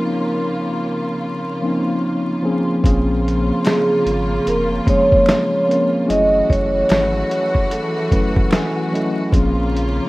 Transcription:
Already playing: string section C#3 A#3 F4, tine electric piano F3 A#3 C4 C#4 D#4 A#4, vibraphone A#4
1.62 tine electric piano F3 A#3 C4 C#4 D#4
2.42 tine electric piano F3 A#3 C4 C#4 G#4
2.83 sub bass A#1, string section C#3 A#3 F4, tine electric piano F3 A#3 C4 C#4 G#4, kick, closed hi-hat
3.28 closed hi-hat
3.65 vibraphone G#4, finger snap, snare, closed hi-hat
4.06 sub bass G#1, closed hi-hat
4.47 sub bass F1, vibraphone A#4, closed hi-hat
4.86 tine electric piano F3 G#3 A#3 C#4 G#4, vibraphone C#5, kick, closed hi-hat
5.12 kick
5.26 finger snap, snare, closed hi-hat
5.67 tine electric piano F3 A#3 C4 C#4 A#4
5.71 closed hi-hat
6.06 sub bass F#1, string section E3 A3 F#4, tine electric piano F#3 A3 C#4 E4 G#4
6.10 vibraphone D#5, closed hi-hat
6.50 sub bass F#1, vibraphone C#5, kick, closed hi-hat
6.89 sub bass G#1, finger snap, snare, closed hi-hat
7.31 closed hi-hat
7.55 kick
7.71 vibraphone A4, closed hi-hat
8.10 sub bass F#1, tine electric piano F#3 A3 C#4 E4 B4, kick, closed hi-hat
8.36 kick
8.51 tine electric piano G#5, finger snap, snare, closed hi-hat
8.76 tine electric piano F#5
8.92 tine electric piano F#3 A3 C#4 E4 A4 D#5, closed hi-hat
9.32 sub bass A#1, string section C#3 A#3 F4, tine electric piano F3 A#3 C4 C#4 G#4, kick, closed hi-hat
9.77 closed hi-hat

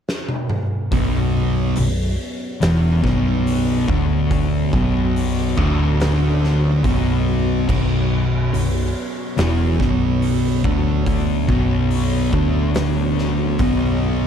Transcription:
0.09 snare
0.29 high tom
0.50 mid tom
0.92 picked electric bass B0, distorted electric guitar B1 B2, string machine B3 F#4 C#5, kick, open hi-hat
1.76 picked electric bass B0, distorted electric guitar B1, open hi-hat
2.61 picked electric bass E1, distorted electric guitar E2 E3, snare, open hi-hat
3.03 picked electric bass B0, distorted electric guitar B1 B2, kick, snare
3.47 open hi-hat
3.88 picked electric bass D1, distorted electric guitar D2 D3, kick
4.31 kick, open hi-hat
4.73 picked electric bass B0, distorted electric guitar B1 B2, kick
5.16 open hi-hat
5.57 picked electric bass D1, distorted electric guitar D2 D3, kick
6.00 snare, open hi-hat
6.44 snare
6.84 picked electric bass B0, distorted electric guitar B1 B2, kick, open hi-hat
7.68 picked electric bass B0, distorted electric guitar B1 B2, kick, crash
8.53 picked electric bass B0, distorted electric guitar B1, open hi-hat
9.37 picked electric bass E1, distorted electric guitar E2 E3, snare, open hi-hat
9.80 picked electric bass B0, distorted electric guitar B1 B2, kick, snare
10.22 open hi-hat
10.64 picked electric bass D1, distorted electric guitar D2 D3, kick
11.06 kick, open hi-hat
11.48 picked electric bass B0, distorted electric guitar B1 B2, kick
11.91 open hi-hat
12.33 picked electric bass D1, distorted electric guitar D2 D3, kick
12.75 snare, open hi-hat
13.18 snare
13.59 picked electric bass B0, distorted electric guitar B1 B2, kick, open hi-hat

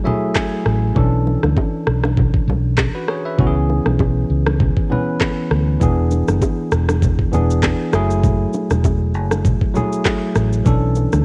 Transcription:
Already playing: tine electric piano F#3 A3 E4 G#4
0.04 tine electric piano F#3 A3 E4 G#4 E5, low bongo, low conga
0.35 tine electric piano G#5, kick, cross-stick, clap, high bongo
0.66 fingered electric bass A1, cross-stick
0.95 fingered electric bass B1, tine electric piano E3 C#4 D4 A4, kick, low conga
1.27 low bongo
1.43 fingered electric bass D2, cross-stick, low bongo
1.57 kick, high bongo
1.87 fingered electric bass B1, cross-stick
2.04 cross-stick, low bongo
2.17 kick, low conga
2.34 kick
2.48 fingered electric bass B1, low bongo, low conga
2.78 kick, cross-stick, clap, high bongo
2.95 tine electric piano F#4 B4
3.08 tine electric piano G#4 C#5, cross-stick
3.25 tine electric piano B4 E5
3.38 fingered electric bass C#2, tine electric piano E3 B3 C#4 F#4, kick, low conga
3.47 tine electric piano G#4
3.70 low bongo
3.86 fingered electric bass B1, cross-stick, low bongo
3.99 kick, high bongo
4.30 fingered electric bass C#2
4.46 cross-stick, low bongo
4.60 kick, low conga
4.77 kick
4.89 tine electric piano E3 B3 C#4 B4, low bongo, low conga
5.21 kick, cross-stick, clap, high bongo
5.51 fingered electric bass D2, cross-stick
5.80 fingered electric bass E1, tine electric piano E3 B3 D4 G#4, kick, low conga, shaker
6.11 low bongo, shaker
6.28 fingered electric bass F#1, cross-stick, low bongo, shaker
6.42 kick, high bongo, shaker
6.72 fingered electric bass E1, cross-stick, shaker
6.89 cross-stick, low bongo, shaker
7.02 kick, low conga, shaker
7.19 kick
7.32 fingered electric bass E1, tine electric piano E3 B3 D4 G#4, low bongo, low conga, shaker
7.50 shaker
7.63 kick, cross-stick, clap, high bongo, shaker
7.93 fingered electric bass F#1, tine electric piano F#3 A3 E4 G#4, cross-stick, shaker
8.10 shaker
8.24 kick, low conga, shaker
8.53 low bongo, shaker
8.70 fingered electric bass E1, cross-stick, low bongo, shaker
8.84 kick, high bongo, shaker
9.14 fingered electric bass F#1, shaker
9.31 cross-stick, low bongo, shaker
9.45 kick, low conga, shaker
9.61 kick
9.74 tine electric piano F#3 A3 E4 G#4, low bongo, low conga, shaker
9.93 shaker
10.05 kick, cross-stick, clap, high bongo, shaker
10.35 fingered electric bass A1, cross-stick, shaker
10.53 shaker
10.65 fingered electric bass B1, tine electric piano E3 C#4 D4 A4, kick, low conga, shaker
10.95 low bongo, shaker
11.12 fingered electric bass D2, cross-stick, low bongo, shaker

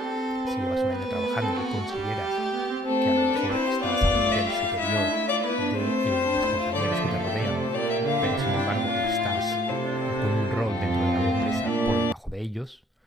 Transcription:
0.00 viola C4, violin A4
0.47 violin B4
0.62 violin C5
0.93 viola B3, violin B4
1.10 viola A3
1.26 viola B3
1.41 viola C4, violin A4
1.57 viola B3, violin F#4
1.74 viola A3
1.89 viola G3, violin G4
2.37 viola A3
2.53 viola B3
2.69 viola C4
2.85 viola A3, violin C4 A4
3.17 viola D4
3.35 violin D4 B4
3.50 viola C4, violin E4 C5
3.67 violin G4
3.82 viola B3, violin F4 D5
4.15 viola A3
4.31 violin E5
4.46 viola G3, violin F5
4.78 viola G#3, violin E4 E5
4.95 violin D4
5.11 viola A3, violin E4
5.27 violin F4 D5
5.43 viola B3, violin E4 B4
5.59 violin D4
5.76 viola A3, violin C4 C5
6.09 viola G3
6.26 violin D4
6.42 viola A3, violin E4
6.59 violin F4
6.74 cello D3, viola F3, violin A4 D5
6.92 violin E5
7.07 cello A#2, violin F5
7.24 viola G3, violin E5
7.40 cello C3, viola A3, violin D5
7.57 violin C5
7.72 cello A#2, viola A#3, violin G4 D5
7.90 violin E5
8.05 cello D3, violin F4 F5
8.22 viola C4, violin E5
8.37 cello C3, viola D4, violin E4 F5
8.56 violin G5
8.70 cello A2, viola C4, violin F4 F5
8.87 viola D4
9.03 viola E4
9.19 viola F4
9.35 viola G4
9.51 viola F4
9.68 cello C3, viola E4, violin A4 C5
9.84 viola D4
10.00 viola C4
10.17 viola D4
10.34 viola E4
10.50 viola F4
10.66 cello F2, viola C4, violin F4 A4
11.16 cello G2, violin A#4
11.32 cello A2, violin C5
11.50 violin E5
11.64 cello A#2, viola A#3, violin D4 D5

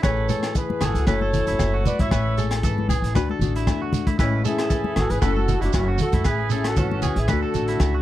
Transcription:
0.03 upright bass A1, nylon-string guitar A2 E3 G#4, horn section A4 C#5, clean electric guitar B4, muted nylon-string guitar stroke, kick, cross-stick, closed hi-hat, low agogo, shekere
0.29 nylon-string guitar G#4, clean electric guitar A4, closed hi-hat, high conga, shekere
0.43 cross-stick, closed hi-hat, low agogo, shekere
0.55 nylon-string guitar E3, horn section G#4 B4, kick, closed hi-hat, shekere
0.70 high conga
0.81 upright bass G#1, horn section F#4 A4, clean electric guitar G#4, cross-stick, closed hi-hat, low conga, low agogo, shekere
0.94 upright bass C#2, closed hi-hat, shekere
1.07 upright bass F#1, nylon-string guitar F#2 F#3 A3 C#4 E4, horn section A4 C#5, clean electric guitar B4, kick, cross-stick, closed hi-hat, low agogo, shekere
1.21 clean electric guitar A4, high conga
1.33 nylon-string guitar E4, closed hi-hat, low conga, shekere
1.47 upright bass F#1, clean electric guitar E4, closed hi-hat, shekere
1.59 upright bass F#1, nylon-string guitar F#3, kick, cross-stick, closed hi-hat, low agogo, shekere
1.74 clean electric guitar F#4
1.85 horn section B4 D5, closed hi-hat, high conga, low conga, shekere
1.99 upright bass G#1, clean electric guitar E4, horn section C#5 E5, kick, closed hi-hat, high conga, shekere
2.11 upright bass A1, nylon-string guitar A2, clean electric guitar B4, kick, cross-stick, closed hi-hat, low agogo, shekere
2.37 nylon-string guitar G#4, clean electric guitar A4, closed hi-hat, high conga, shekere
2.51 cross-stick, closed hi-hat, low agogo, shekere
2.63 upright bass G#1, nylon-string guitar E3, clean electric guitar A4, kick, closed hi-hat, shekere
2.78 high conga
2.89 upright bass C#2, clean electric guitar G#4, closed hi-hat, low conga, low agogo, shekere
3.02 upright bass A1, closed hi-hat, shekere
3.15 upright bass D2, nylon-string guitar D3 A3 D4 F#4, clean electric guitar B4, kick, cross-stick, closed hi-hat, low agogo, shekere
3.30 clean electric guitar A4, high conga
3.39 upright bass A1, nylon-string guitar F#4, closed hi-hat, low conga, shekere
3.56 clean electric guitar E4, closed hi-hat, shekere
3.66 upright bass E2, nylon-string guitar A3, kick, cross-stick, closed hi-hat, low agogo, shekere
3.82 clean electric guitar F#4
3.93 closed hi-hat, high conga, low conga, shekere
4.07 clean electric guitar E4, kick, closed hi-hat, high conga, shekere
4.19 upright bass A1, nylon-string guitar A2 E3 G#3 C#4, horn section C#4 E4, clean electric guitar B4, kick, cross-stick, closed hi-hat, low agogo, shekere
4.45 nylon-string guitar C#4, horn section E4 G#4, clean electric guitar A4, closed hi-hat, high conga, shekere
4.58 cross-stick, closed hi-hat, low agogo, shekere
4.70 nylon-string guitar E3, clean electric guitar A4, kick, closed hi-hat, shekere
4.84 high conga
4.96 upright bass G#1, horn section F#4 A4, clean electric guitar G#4, cross-stick, closed hi-hat, low conga, low agogo
5.10 upright bass G#1, horn section G#4 B4, closed hi-hat, shekere
5.21 upright bass F#1, nylon-string guitar F#2, horn section F#4 A4, clean electric guitar B4, muted nylon-string guitar stroke, kick, cross-stick, closed hi-hat, low agogo, shekere
5.25 nylon-string guitar A3 C#4 E4
5.36 clean electric guitar A4, high conga
5.48 nylon-string guitar E4, closed hi-hat, low conga, shekere
5.61 upright bass F#1, horn section D4 F#4, clean electric guitar E4, closed hi-hat, shekere
5.73 upright bass F#1, nylon-string guitar F#3, horn section C#4 F#4, kick, cross-stick, closed hi-hat, low agogo, shekere
5.88 clean electric guitar F#4
5.98 horn section F#4 A4, closed hi-hat, low conga, shekere
6.12 upright bass F#2, clean electric guitar E4, kick, closed hi-hat, high conga, shekere
6.24 upright bass A1, nylon-string guitar A2, horn section E4 G#4, clean electric guitar B4, kick, cross-stick, closed hi-hat, low agogo, shekere
6.50 nylon-string guitar C#4, clean electric guitar A4, closed hi-hat, shekere
6.64 horn section F#4 A4, cross-stick, closed hi-hat, low agogo, shekere
6.76 upright bass G#1, nylon-string guitar E3, horn section C#4 F#4, clean electric guitar A4, kick, closed hi-hat, low conga, shekere
6.91 high conga
7.02 upright bass C#2, clean electric guitar G#4, closed hi-hat, low conga, low agogo, shekere
7.16 upright bass A1, horn section E4 G#4, closed hi-hat
7.28 upright bass D2, nylon-string guitar D3 A3, horn section F#4 A4, clean electric guitar B4, muted nylon-string guitar stroke, kick, cross-stick, closed hi-hat, low agogo, shekere
7.32 nylon-string guitar F#4
7.42 clean electric guitar A4
7.54 upright bass A1, nylon-string guitar F#4, closed hi-hat, shekere
7.68 clean electric guitar E4, closed hi-hat
7.80 upright bass C#2, nylon-string guitar A3, kick, cross-stick, closed hi-hat, low agogo, shekere
7.94 clean electric guitar F#4

